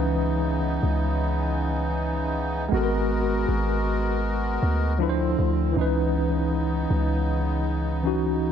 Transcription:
Already playing: 808-style bass C#2, accordion C#3 E3 B3 D#4, tine electric piano E3 C#4 D#4 B4
0.83 808-style bass C#2
2.68 808-style bass G#1, tine electric piano G#3 B3, accordion G#3
2.73 accordion B3 F#4 A#4, tine electric piano F#4
2.77 tine electric piano A4
2.83 tine electric piano A#4
3.48 808-style bass G#1
4.62 808-style bass D2
4.99 accordion D3 F3 C4, tine electric piano F3 D4 E4
5.03 tine electric piano B4
5.09 tine electric piano C5
5.38 808-style bass D2
5.72 accordion C#3 B3 D#4, tine electric piano E3 C#4
5.76 808-style bass C#2, tine electric piano D#4
5.81 tine electric piano B4
6.90 808-style bass C#2
8.03 tine electric piano E3 C#4 D#4
8.07 tine electric piano F#4

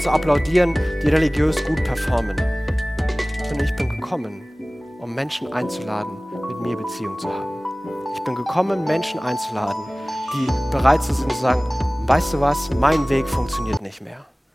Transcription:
Already playing: 808-style bass F#1, grand piano F#3 C#4 E4 A4 B4, synth bell C#7
0.05 cross-stick
0.13 grand piano F#3 C#4 E4 B4, closed hi-hat
0.35 808-style bass F#1, synth bell B6, kick, closed hi-hat
0.45 closed hi-hat
0.55 synth bell C#7, closed hi-hat
0.66 808-style bass A1
0.74 808-style bass G1, grand piano G3 D4 A4 B4, synth bell A6, kick, closed hi-hat
1.05 808-style bass G1, grand piano G3 D4 A4 B4, kick
1.16 synth bell B6, closed hi-hat
1.36 808-style bass G1, kick, closed hi-hat
1.46 grand piano G3 D4 A4 B4
1.57 synth bell A6, snare, closed hi-hat
1.67 cross-stick
1.76 808-style bass G1, grand piano G3 D4 A4 B4, synth bell B6, kick, closed hi-hat
1.97 synth bell G6, closed hi-hat
2.07 808-style bass G1, kick
2.18 closed hi-hat
2.37 808-style bass A1, grand piano A3 A4 D5 E5, synth bell A6, kick, closed hi-hat
2.68 808-style bass A1, kick, cross-stick
2.78 synth bell A6, closed hi-hat
2.97 808-style bass A1, grand piano A3 A4 D5 F#5, kick, closed hi-hat
3.09 snare
3.19 synth bell B6, snare, closed hi-hat
3.24 closed hi-hat
3.29 closed hi-hat
3.34 grand piano A3, closed hi-hat
3.39 grand piano A4 D5 F#5, closed hi-hat
3.44 closed hi-hat
3.49 closed hi-hat
3.54 closed hi-hat
3.59 808-style bass A1, synth bell A6, kick, closed hi-hat
3.80 808-style bass A2, synth bell D7, kick, closed hi-hat
3.98 grand piano B3 F#4 A4 D5, synth bell A5
4.40 synth bell B5
4.59 grand piano B3 F#4 A4 E5
4.81 synth bell A5
5.01 synth bell B5
5.22 synth bell A5
5.41 grand piano B3 F#4 A4 D5
5.61 grand piano F#3 C#4 E4 B4, synth bell B5
6.03 synth bell B5
6.32 grand piano F#3 C#4 E4 B4
6.43 synth bell C#6
6.61 grand piano F#3 C#4 E4 A4
6.84 synth bell B5
7.04 synth bell C#6
7.22 grand piano G3 D4 A4 B4, synth bell A5
7.65 synth bell B5
7.84 grand piano G3 D4 A4 B4
8.06 synth bell A5
8.26 synth bell B5
8.46 synth bell G5
8.65 grand piano G3 D4 A4 B4
8.86 grand piano A3 A4 D5 E5, synth bell A5
9.27 synth bell A5
9.56 grand piano A3 A4 D5 E5
9.67 synth bell B5, reverse cymbal
9.86 grand piano A3 A4 D5 E5
10.08 synth bell A5
10.28 synth bell D6
10.47 808-style bass B1, grand piano B2 A3 D4 B4, synth bell A5, kick
10.78 808-style bass B1, grand piano B2 A3 D4 B4, kick
10.89 synth bell B5
11.09 808-style bass B1, kick
11.18 grand piano B2 A3 D4 B4
11.30 synth bell A5, snare
11.49 808-style bass B1, grand piano B2 A3 D4 B4, synth bell B5, kick
11.70 synth bell A5
11.80 808-style bass B1, kick
12.01 808-style bass C#2
12.08 808-style bass F#1, grand piano F#3 C#4 E4 B4, synth bell B5, kick
12.51 synth bell B5
12.70 808-style bass F#1, grand piano F#3 C#4 E4 A4, kick
12.92 synth bell C#6, snare
13.10 grand piano F#3 C#4 E4 B4
13.32 808-style bass F#1, synth bell B5, kick
13.53 synth bell C#6
13.63 808-style bass A1
13.71 808-style bass G1, grand piano G3 D4 A4 B4, synth bell A5, kick

